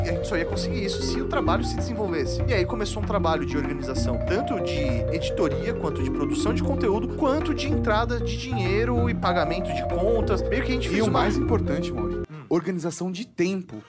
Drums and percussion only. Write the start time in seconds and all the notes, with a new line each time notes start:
0.08 djembe slap
0.39 djembe tone
0.52 djembe slap
0.70 djembe bass
1.00 djembe tone
1.14 djembe slap
1.46 djembe slap, djembe bass
1.63 djembe tone
1.78 djembe slap
2.26 djembe tone
2.40 djembe slap, djembe bass
2.57 djembe slap
2.88 djembe tone
3.03 djembe slap
3.19 djembe bass
3.50 djembe tone
3.64 djembe slap
3.96 djembe bass
4.13 djembe slap, djembe tone
4.27 djembe slap
4.59 djembe slap
4.75 djembe tone
4.88 djembe slap, djembe bass
5.37 djembe slap, djembe tone
5.51 djembe slap
5.68 djembe bass
5.83 djembe bass
6.01 djembe bass
6.14 djembe slap
6.32 djembe slap
6.47 djembe bass
6.64 djembe tone
7.26 djembe tone
7.41 djembe slap
7.59 djembe slap
7.72 djembe bass
7.89 djembe slap, djembe tone
8.21 djembe slap
8.34 djembe slap
8.51 djembe tone
8.65 djembe slap
8.96 djembe bass
9.13 djembe tone
9.76 djembe tone
9.90 djembe slap
10.07 djembe slap
10.21 djembe bass
10.38 djembe slap, djembe tone
10.70 djembe slap
10.85 djembe slap
11.03 djembe tone
11.16 djembe slap
11.47 djembe bass
11.64 djembe tone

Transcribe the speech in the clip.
a gente só ia conseguir isso se o trabalho se desenvolvesse. E aí começou um trabalho de organização, tanto de editoria, quanto de produção de conteúdo, quanto de entrada de dinheiro e pagamento de contas. Meio que a gente E fez o uma... mais importante, Mauri, organização de tempo.